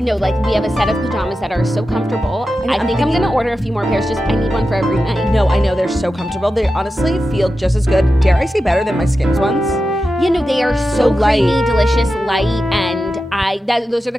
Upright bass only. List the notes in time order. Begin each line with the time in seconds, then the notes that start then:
Already playing: D2
0.19 C2
0.54 D2
0.64 C2
0.76 A1
0.86 E2
1.20 G2
1.42 muted upright bass stroke
1.55 A#2
1.88 A2
2.23 G2
2.57 D2
2.90 A#1
3.25 G1
3.58 A1
3.92 F1
4.25 G1
4.58 A1
4.92 A#1
5.27 C2
5.60 D2
5.95 F2
6.28 E2
6.62 D2
6.97 C2
7.31 A1
7.64 A#1
7.98 C2
8.32 E2
8.66 D2
9.00 C2
9.33 G2
9.68 F2
10.03 E2
10.36 D2
10.69 A1
11.03 C2
11.38 A#1
11.71 C2
12.05 D2
12.39 A#1
12.73 F2
13.06 E2